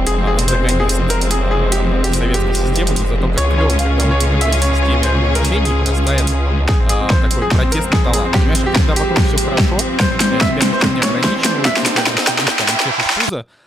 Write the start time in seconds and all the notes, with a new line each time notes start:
Already playing: C4
0.07 F1 F3 G#3 G#4, closed hi-hat
0.18 C4
0.27 G#4
0.38 C4, closed hi-hat
0.48 C5, closed hi-hat
0.59 C4
0.68 C4, closed hi-hat
0.80 G#4
0.89 C4, closed hi-hat
1.00 C4
1.10 A#4, closed hi-hat
1.21 C4, closed hi-hat
1.31 G#4, closed hi-hat
1.42 C4
1.51 G#4
1.62 C4
1.72 G4, closed hi-hat
1.83 C4
1.93 C4
2.04 G4, closed hi-hat
2.13 C4, closed hi-hat
2.25 C4
2.34 G4, closed hi-hat
2.55 closed hi-hat
2.76 closed hi-hat
2.87 closed hi-hat
2.96 closed hi-hat
3.37 C#2 C#3 C#4 F4 G#4 C#5, closed hi-hat
3.49 C#4
3.58 C#5
3.70 C#4, closed hi-hat
3.79 F5, closed hi-hat
3.90 C#4
4.00 C#4, closed hi-hat
4.11 C#5
4.20 C#4, closed hi-hat
4.32 C#4
4.41 E5, closed hi-hat
4.52 C#4, closed hi-hat
4.62 C#5, closed hi-hat
4.73 C#4
4.83 C#5
4.94 C#4
5.03 C5, closed hi-hat
5.15 C#4
5.24 C#4
5.35 A#4, closed hi-hat
5.44 C#4, closed hi-hat
5.56 C#4
5.65 G#4, closed hi-hat
5.86 closed hi-hat
6.07 closed hi-hat
6.18 closed hi-hat
6.27 closed hi-hat
6.69 F2 F3 G#3 C4 G#4, kick, snare, riser
6.80 C4
6.89 G#4, closed hi-hat
7.01 C4
7.10 C5, kick, snare
7.21 C4
7.31 C4, closed hi-hat
7.42 G#4
7.51 C4, kick, snare
7.63 C4
7.72 A#4, closed hi-hat
7.83 C4
7.93 G#4, kick, snare
8.04 C4
8.13 G#4, closed hi-hat
8.25 C4
8.34 G4, kick, snare
8.46 C4
8.55 C4, closed hi-hat
8.66 G4
8.75 C4, kick, snare
8.87 C4
8.96 G4, closed hi-hat
9.17 kick, snare
9.38 closed hi-hat
9.58 kick, snare
9.79 closed hi-hat
10.00 E2 E3 G3 C5, kick, snare
10.11 C4
10.20 C5, snare, closed hi-hat
10.32 C4
10.41 E5, kick, snare
10.52 C4
10.62 C4, snare, closed hi-hat
10.73 C5
10.82 C4, kick, snare
10.94 C4
11.03 C#5, snare, closed hi-hat
11.14 C4
11.24 C5, kick, snare
11.35 C4
11.44 C5, snare, closed hi-hat
11.56 C4
11.65 E5, kick, snare, noise sweep
11.77 C4, snare
11.86 C4, snare, closed hi-hat
11.97 G5, snare
12.06 C4, kick, snare
12.18 C4, snare
12.27 G5, snare, closed hi-hat
12.38 snare
12.48 kick, snare
12.59 snare
12.69 snare, closed hi-hat
12.80 snare
13.01 snare
13.10 snare
13.21 snare